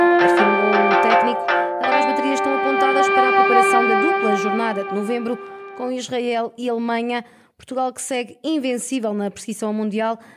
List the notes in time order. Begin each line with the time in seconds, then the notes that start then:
Already playing: F4
0.19 A#2 F3
0.37 A#2 F3 G4
0.73 A#2 F3
0.91 A#2 F3
1.10 A#2 F3
1.48 A#2 F3
1.83 G3 G4
1.92 D4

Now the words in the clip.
afirmou o técnico. Agora as baterias estão apontadas para a preparação da dupla jornada de novembro com Israel e Alemanha. Portugal que segue invencível na perseguição mundial,